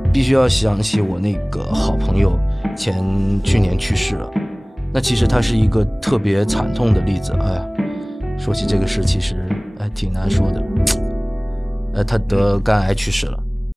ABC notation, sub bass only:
X:1
M:4/4
L:1/16
Q:"Swing 16ths" 1/4=70
K:Em
V:1 name="Sub bass" clef=bass
F,,,2 z4 F,,,2 G,,,4 z2 ^D,,,2 | E,,,2 z4 F,,,2 E,,,4 z2 F,,, z | F,,,2 z4 F,,,2 E,,,4 z2 ^D,,,2 | E,,,2 E,,,12- E,,,2 |]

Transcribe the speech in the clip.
必须要想起我那个好朋友前去年去世了，那其实他是一个特别惨痛的例子。哎呀，说起这个事，其实哎挺难说的。呃，他得肝癌去世了，